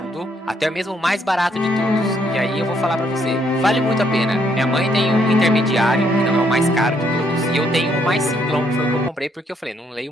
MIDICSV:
0, 0, Header, 1, 5, 480
1, 0, Start_track
1, 0, Key_signature, 0, "major"
1, 0, Tempo, 955414
1, 771, Time_signature, 12, 3, 24, 8
1, 1724, Tempo, 886263
1, 3644, Tempo, 864553
1, 4813, End_track
2, 0, Start_track
2, 0, Title_t, "Cello"
2, 0, Program_c, 0, 42
2, 535, Note_on_c, 0, 59, 38
2, 712, Note_off_c, 0, 59, 0
2, 777, Note_on_c, 0, 67, 52
2, 900, Note_on_c, 0, 64, 46
2, 908, Note_off_c, 0, 67, 0
2, 1019, Note_on_c, 0, 67, 51
2, 1027, Note_off_c, 0, 64, 0
2, 1136, Note_on_c, 0, 64, 46
2, 1144, Note_off_c, 0, 67, 0
2, 1254, Note_off_c, 0, 64, 0
2, 1261, Note_on_c, 0, 67, 44
2, 1386, Note_on_c, 0, 64, 46
2, 1393, Note_off_c, 0, 67, 0
2, 1509, Note_on_c, 0, 67, 46
2, 1517, Note_off_c, 0, 64, 0
2, 1622, Note_on_c, 0, 64, 43
2, 1629, Note_off_c, 0, 67, 0
2, 1728, Note_off_c, 0, 64, 0
2, 1731, Note_on_c, 0, 67, 43
2, 1843, Note_on_c, 0, 64, 43
2, 1851, Note_off_c, 0, 67, 0
2, 1972, Note_on_c, 0, 67, 47
2, 1980, Note_off_c, 0, 64, 0
2, 2096, Note_on_c, 0, 64, 44
2, 2104, Note_off_c, 0, 67, 0
2, 2212, Note_off_c, 0, 64, 0
2, 2216, Note_on_c, 0, 67, 45
2, 2342, Note_on_c, 0, 64, 43
2, 2350, Note_off_c, 0, 67, 0
2, 2460, Note_on_c, 0, 67, 45
2, 2468, Note_off_c, 0, 64, 0
2, 2574, Note_on_c, 0, 64, 43
2, 2582, Note_off_c, 0, 67, 0
2, 2691, Note_off_c, 0, 64, 0
2, 2694, Note_on_c, 0, 67, 48
2, 2813, Note_on_c, 0, 64, 43
2, 2821, Note_off_c, 0, 67, 0
2, 2932, Note_on_c, 0, 67, 44
2, 2940, Note_off_c, 0, 64, 0
2, 3044, Note_on_c, 0, 64, 41
2, 3052, Note_off_c, 0, 67, 0
2, 3162, Note_off_c, 0, 64, 0
2, 3166, Note_on_c, 0, 67, 49
2, 3287, Note_on_c, 0, 64, 47
2, 3295, Note_off_c, 0, 67, 0
2, 3412, Note_on_c, 0, 67, 48
2, 3420, Note_off_c, 0, 64, 0
2, 3527, Note_on_c, 0, 64, 43
2, 3535, Note_off_c, 0, 67, 0
2, 3645, Note_off_c, 0, 64, 0
2, 3650, Note_on_c, 0, 71, 52
2, 3769, Note_on_c, 0, 67, 46
2, 3777, Note_off_c, 0, 71, 0
2, 3895, Note_on_c, 0, 71, 48
2, 3903, Note_off_c, 0, 67, 0
2, 4017, Note_on_c, 0, 67, 44
2, 4025, Note_off_c, 0, 71, 0
2, 4128, Note_off_c, 0, 67, 0
2, 4131, Note_on_c, 0, 71, 48
2, 4248, Note_on_c, 0, 67, 46
2, 4256, Note_off_c, 0, 71, 0
2, 4365, Note_on_c, 0, 71, 49
2, 4374, Note_off_c, 0, 67, 0
2, 4493, Note_on_c, 0, 67, 44
2, 4501, Note_off_c, 0, 71, 0
2, 4603, Note_off_c, 0, 67, 0
2, 4607, Note_on_c, 0, 71, 44
2, 4730, Note_on_c, 0, 67, 44
2, 4738, Note_off_c, 0, 71, 0
2, 4813, Note_off_c, 0, 67, 0
2, 4813, End_track
3, 0, Start_track
3, 0, Title_t, "Cello"
3, 0, Program_c, 1, 42
3, 0, Note_on_c, 1, 64, 49
3, 391, Note_off_c, 1, 64, 0
3, 2211, Note_on_c, 1, 60, 64
3, 2934, Note_on_c, 1, 64, 69
3, 2942, Note_off_c, 1, 60, 0
3, 3643, Note_off_c, 1, 64, 0
3, 3647, Note_on_c, 1, 62, 65
3, 4371, Note_on_c, 1, 59, 67
3, 4380, Note_off_c, 1, 62, 0
3, 4813, Note_off_c, 1, 59, 0
3, 4813, End_track
4, 0, Start_track
4, 0, Title_t, "Cello"
4, 0, Program_c, 2, 42
4, 0, Note_on_c, 2, 55, 49
4, 530, Note_off_c, 2, 55, 0
4, 769, Note_on_c, 2, 57, 86
4, 1003, Note_on_c, 2, 55, 67
4, 1011, Note_off_c, 2, 57, 0
4, 1489, Note_off_c, 2, 55, 0
4, 1492, Note_on_c, 2, 60, 84
4, 1979, Note_on_c, 2, 57, 79
4, 1987, Note_off_c, 2, 60, 0
4, 2214, Note_on_c, 2, 55, 69
4, 2222, Note_off_c, 2, 57, 0
4, 2341, Note_on_c, 2, 59, 70
4, 2349, Note_off_c, 2, 55, 0
4, 2445, Note_on_c, 2, 57, 85
4, 2453, Note_off_c, 2, 59, 0
4, 2927, Note_on_c, 2, 55, 83
4, 2935, Note_off_c, 2, 57, 0
4, 3406, Note_off_c, 2, 55, 0
4, 3410, Note_on_c, 2, 53, 77
4, 3525, Note_off_c, 2, 53, 0
4, 3531, Note_on_c, 2, 50, 65
4, 3643, Note_on_c, 2, 52, 76
4, 3651, Note_off_c, 2, 50, 0
4, 4135, Note_on_c, 2, 50, 68
4, 4143, Note_off_c, 2, 52, 0
4, 4356, Note_off_c, 2, 50, 0
4, 4359, Note_on_c, 2, 50, 66
4, 4813, Note_off_c, 2, 50, 0
4, 4813, End_track
5, 0, Start_track
5, 0, Title_t, "Cello"
5, 0, Program_c, 3, 42
5, 771, Note_on_c, 3, 48, 59
5, 3623, Note_off_c, 3, 48, 0
5, 3648, Note_on_c, 3, 47, 59
5, 4813, Note_off_c, 3, 47, 0
5, 4813, End_track
0, 0, End_of_file